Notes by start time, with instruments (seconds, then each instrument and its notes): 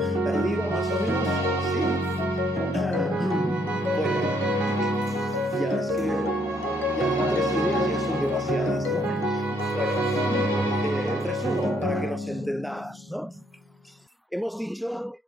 Already playing: cello F#2, harp G#3, string section F#4 A#4, marimba A#4, grand piano A#4
0.15 grand piano F#4, oboe A#4
0.33 harp G#3, grand piano E4, oboe A#4, marimba F#5
0.52 oboe A#4
0.70 grand piano F#4, oboe A#4, marimba E5
0.89 oboe A#4, grand piano A#4, marimba C#5
1.07 harp C#3, grand piano E4, oboe A#4
1.26 harp F#3, grand piano C#4, oboe A#4, marimba D#5
1.44 marimba A#4, grand piano A#4, oboe A#4
1.63 grand piano F#4, oboe A#4
1.82 harp G#3, grand piano E4, oboe A#4, marimba F#5
2.01 oboe A#4
2.18 grand piano F#4, oboe A#4, marimba E5
2.38 grand piano A#4, oboe A#4, marimba C#5
2.56 harp C#3, grand piano E4, oboe A#4
2.75 harp F#3, grand piano C#4, marimba D#5
2.93 cello G#2, string section F#4 B4, marimba B4, oboe B4, grand piano C#5
3.11 grand piano G#4, oboe B4
3.30 harp B3, grand piano F#4, oboe B4, marimba G#5
3.49 oboe B4
3.67 grand piano G#4, oboe B4, marimba F#5
3.85 oboe B4, marimba C#5, grand piano C#5
4.04 harp C#3, grand piano F#4, oboe B4
4.22 harp G#3, grand piano C#4, oboe B4, marimba D#5
4.40 oboe B4, marimba B4, grand piano C#5
4.59 grand piano G#4, oboe B4
4.78 harp B3, grand piano F#4, oboe B4, marimba G#5
4.97 oboe B4
5.15 grand piano G#4, oboe B4, marimba F#5
5.33 oboe B4, marimba C#5, grand piano C#5
5.52 harp C#3, grand piano F#4, oboe B4
5.71 harp G#3, grand piano C#4, marimba D#5
5.89 cello D#2, string section F#4 C#5, marimba A#4, oboe C#5, grand piano C#5
6.08 grand piano G#4, oboe C#5
6.26 harp A#3, grand piano F#4, oboe C#5, marimba G#5
6.46 oboe C#5
6.63 grand piano G#4, oboe C#5, marimba F#5
6.81 oboe C#5, marimba C#5
7.00 harp C#3, grand piano F#4, oboe C#5
7.18 harp G#3, grand piano C#4, oboe C#5, marimba D#5
7.36 marimba A#4, oboe C#5, grand piano C#5
7.55 grand piano G#4, oboe C#5
7.73 harp A#3, grand piano F#4, oboe C#5, marimba G#5
7.93 oboe C#5
8.10 grand piano G#4, oboe C#5, marimba F#5
8.29 marimba C#5, oboe C#5
8.48 harp C#3, grand piano F#4, oboe C#5
8.66 harp G#3, grand piano C#4, marimba D#5
8.85 cello G#2, string section F#4 B4, marimba B4, oboe B4, grand piano C#5
9.04 grand piano G#4, oboe B4
9.22 grand piano F#4, oboe B4, marimba G#5
9.40 oboe B4
9.59 grand piano G#4, oboe B4, marimba F#5
9.78 oboe B4, marimba C#5
9.96 harp C#3, grand piano F#4, oboe B4
10.15 harp G#3, grand piano C#4, oboe B4, marimba D#5
10.33 marimba B4, oboe B4, grand piano C#5
10.52 grand piano G#4, oboe B4
10.71 grand piano F#4, oboe B4, marimba G#5
10.89 oboe B4
11.08 grand piano G#4, oboe B4, marimba F#5
11.27 oboe B4, marimba C#5
11.44 harp C#3, grand piano F#4, oboe B4
11.63 harp G#3, grand piano C#4, marimba D#5
11.82 cello G#2, harp F#3, grand piano F#4, marimba C#5